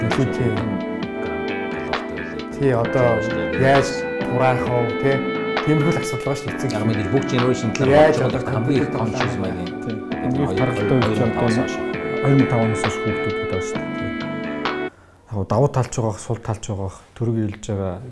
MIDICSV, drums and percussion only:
0, 0, Header, 1, 2, 480
1, 0, Start_track
1, 0, Tempo, 909091
1, 1503, Time_signature, 4, 2, 24, 8
1, 7861, End_track
2, 0, Start_track
2, 0, Title_t, "Drums"
2, 64, Note_on_c, 9, 39, 116
2, 64, Note_on_c, 9, 42, 69
2, 116, Note_off_c, 9, 39, 0
2, 116, Note_off_c, 9, 42, 0
2, 185, Note_on_c, 9, 42, 41
2, 238, Note_off_c, 9, 42, 0
2, 303, Note_on_c, 9, 36, 106
2, 303, Note_on_c, 9, 39, 35
2, 303, Note_on_c, 9, 42, 88
2, 356, Note_off_c, 9, 36, 0
2, 356, Note_off_c, 9, 39, 0
2, 356, Note_off_c, 9, 42, 0
2, 425, Note_on_c, 9, 42, 41
2, 478, Note_off_c, 9, 42, 0
2, 542, Note_on_c, 9, 42, 67
2, 543, Note_on_c, 9, 36, 118
2, 595, Note_off_c, 9, 42, 0
2, 596, Note_off_c, 9, 36, 0
2, 665, Note_on_c, 9, 42, 40
2, 718, Note_off_c, 9, 42, 0
2, 782, Note_on_c, 9, 42, 96
2, 835, Note_off_c, 9, 42, 0
2, 905, Note_on_c, 9, 42, 40
2, 958, Note_off_c, 9, 42, 0
2, 1022, Note_on_c, 9, 39, 117
2, 1022, Note_on_c, 9, 42, 68
2, 1075, Note_off_c, 9, 39, 0
2, 1075, Note_off_c, 9, 42, 0
2, 1145, Note_on_c, 9, 42, 38
2, 1198, Note_off_c, 9, 42, 0
2, 1263, Note_on_c, 9, 42, 93
2, 1316, Note_off_c, 9, 42, 0
2, 1385, Note_on_c, 9, 42, 42
2, 1438, Note_off_c, 9, 42, 0
2, 1503, Note_on_c, 9, 36, 123
2, 1503, Note_on_c, 9, 42, 71
2, 1556, Note_off_c, 9, 36, 0
2, 1556, Note_off_c, 9, 42, 0
2, 1625, Note_on_c, 9, 42, 41
2, 1678, Note_off_c, 9, 42, 0
2, 1743, Note_on_c, 9, 42, 96
2, 1796, Note_off_c, 9, 42, 0
2, 1865, Note_on_c, 9, 42, 41
2, 1918, Note_off_c, 9, 42, 0
2, 1983, Note_on_c, 9, 39, 120
2, 1983, Note_on_c, 9, 42, 71
2, 2036, Note_off_c, 9, 39, 0
2, 2036, Note_off_c, 9, 42, 0
2, 2105, Note_on_c, 9, 42, 43
2, 2158, Note_off_c, 9, 42, 0
2, 2223, Note_on_c, 9, 36, 108
2, 2223, Note_on_c, 9, 42, 95
2, 2275, Note_off_c, 9, 36, 0
2, 2276, Note_off_c, 9, 42, 0
2, 2345, Note_on_c, 9, 42, 42
2, 2398, Note_off_c, 9, 42, 0
2, 2462, Note_on_c, 9, 42, 70
2, 2463, Note_on_c, 9, 36, 127
2, 2515, Note_off_c, 9, 36, 0
2, 2515, Note_off_c, 9, 42, 0
2, 2584, Note_on_c, 9, 42, 43
2, 2637, Note_off_c, 9, 42, 0
2, 2702, Note_on_c, 9, 42, 100
2, 2754, Note_off_c, 9, 42, 0
2, 2825, Note_on_c, 9, 42, 42
2, 2878, Note_off_c, 9, 42, 0
2, 2943, Note_on_c, 9, 39, 118
2, 2943, Note_on_c, 9, 42, 70
2, 2995, Note_off_c, 9, 39, 0
2, 2995, Note_off_c, 9, 42, 0
2, 3065, Note_on_c, 9, 42, 43
2, 3118, Note_off_c, 9, 42, 0
2, 3182, Note_on_c, 9, 42, 95
2, 3235, Note_off_c, 9, 42, 0
2, 3305, Note_on_c, 9, 42, 42
2, 3357, Note_off_c, 9, 42, 0
2, 3422, Note_on_c, 9, 36, 125
2, 3422, Note_on_c, 9, 42, 70
2, 3474, Note_off_c, 9, 42, 0
2, 3475, Note_off_c, 9, 36, 0
2, 3544, Note_on_c, 9, 42, 42
2, 3597, Note_off_c, 9, 42, 0
2, 3661, Note_on_c, 9, 42, 100
2, 3714, Note_off_c, 9, 42, 0
2, 3784, Note_on_c, 9, 42, 41
2, 3837, Note_off_c, 9, 42, 0
2, 3902, Note_on_c, 9, 39, 127
2, 3902, Note_on_c, 9, 42, 72
2, 3955, Note_off_c, 9, 39, 0
2, 3955, Note_off_c, 9, 42, 0
2, 4025, Note_on_c, 9, 42, 42
2, 4078, Note_off_c, 9, 42, 0
2, 4142, Note_on_c, 9, 36, 110
2, 4142, Note_on_c, 9, 42, 97
2, 4194, Note_off_c, 9, 36, 0
2, 4194, Note_off_c, 9, 42, 0
2, 4264, Note_on_c, 9, 42, 43
2, 4317, Note_off_c, 9, 42, 0
2, 4382, Note_on_c, 9, 36, 127
2, 4382, Note_on_c, 9, 42, 73
2, 4434, Note_off_c, 9, 42, 0
2, 4435, Note_off_c, 9, 36, 0
2, 4504, Note_on_c, 9, 42, 43
2, 4557, Note_off_c, 9, 42, 0
2, 4622, Note_on_c, 9, 42, 100
2, 4675, Note_off_c, 9, 42, 0
2, 4744, Note_on_c, 9, 42, 42
2, 4797, Note_off_c, 9, 42, 0
2, 4862, Note_on_c, 9, 39, 127
2, 4862, Note_on_c, 9, 42, 70
2, 4915, Note_off_c, 9, 39, 0
2, 4915, Note_off_c, 9, 42, 0
2, 4985, Note_on_c, 9, 42, 43
2, 5038, Note_off_c, 9, 42, 0
2, 5103, Note_on_c, 9, 42, 98
2, 5156, Note_off_c, 9, 42, 0
2, 5225, Note_on_c, 9, 42, 44
2, 5278, Note_off_c, 9, 42, 0
2, 5342, Note_on_c, 9, 36, 127
2, 5342, Note_on_c, 9, 42, 68
2, 5395, Note_off_c, 9, 36, 0
2, 5395, Note_off_c, 9, 42, 0
2, 5465, Note_on_c, 9, 42, 41
2, 5518, Note_off_c, 9, 42, 0
2, 5582, Note_on_c, 9, 42, 98
2, 5635, Note_off_c, 9, 42, 0
2, 5704, Note_on_c, 9, 42, 42
2, 5757, Note_off_c, 9, 42, 0
2, 5821, Note_on_c, 9, 39, 123
2, 5821, Note_on_c, 9, 42, 69
2, 5874, Note_off_c, 9, 39, 0
2, 5874, Note_off_c, 9, 42, 0
2, 5944, Note_on_c, 9, 42, 43
2, 5997, Note_off_c, 9, 42, 0
2, 6062, Note_on_c, 9, 36, 114
2, 6062, Note_on_c, 9, 42, 92
2, 6114, Note_off_c, 9, 42, 0
2, 6115, Note_off_c, 9, 36, 0
2, 6184, Note_on_c, 9, 42, 41
2, 6237, Note_off_c, 9, 42, 0
2, 6302, Note_on_c, 9, 36, 127
2, 6302, Note_on_c, 9, 42, 68
2, 6355, Note_off_c, 9, 36, 0
2, 6355, Note_off_c, 9, 42, 0
2, 6425, Note_on_c, 9, 42, 40
2, 6477, Note_off_c, 9, 42, 0
2, 6541, Note_on_c, 9, 42, 99
2, 6594, Note_off_c, 9, 42, 0
2, 6664, Note_on_c, 9, 42, 41
2, 6717, Note_off_c, 9, 42, 0
2, 6781, Note_on_c, 9, 39, 127
2, 6781, Note_on_c, 9, 42, 69
2, 6834, Note_off_c, 9, 39, 0
2, 6834, Note_off_c, 9, 42, 0
2, 6904, Note_on_c, 9, 42, 42
2, 6957, Note_off_c, 9, 42, 0
2, 7021, Note_on_c, 9, 42, 91
2, 7074, Note_off_c, 9, 42, 0
2, 7143, Note_on_c, 9, 42, 44
2, 7196, Note_off_c, 9, 42, 0
2, 7260, Note_on_c, 9, 42, 65
2, 7262, Note_on_c, 9, 36, 125
2, 7313, Note_off_c, 9, 42, 0
2, 7314, Note_off_c, 9, 36, 0
2, 7383, Note_on_c, 9, 42, 40
2, 7436, Note_off_c, 9, 42, 0
2, 7500, Note_on_c, 9, 42, 92
2, 7553, Note_off_c, 9, 42, 0
2, 7622, Note_on_c, 9, 42, 42
2, 7675, Note_off_c, 9, 42, 0
2, 7740, Note_on_c, 9, 39, 123
2, 7740, Note_on_c, 9, 42, 69
2, 7793, Note_off_c, 9, 39, 0
2, 7793, Note_off_c, 9, 42, 0
2, 7861, End_track
0, 0, End_of_file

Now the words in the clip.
Илүүд хэдэн грамм калоритой үлээд. Тий одоо яаж тураах вэ те Тиймэрхүү л асуудал байгаа шүү дээ эцэг. Яг мэдээж бүх generation талаар одоо байгаа хамгийн их conscious маягийн. тий. Хамгийн их тархалтай үеч одоо 2005 оноос хойш хүүхдүүд гэдэг байгаа шүү дээ тий. Яг давуу талж байгаа, сул талж байгаа, төрөг ийлж байгаа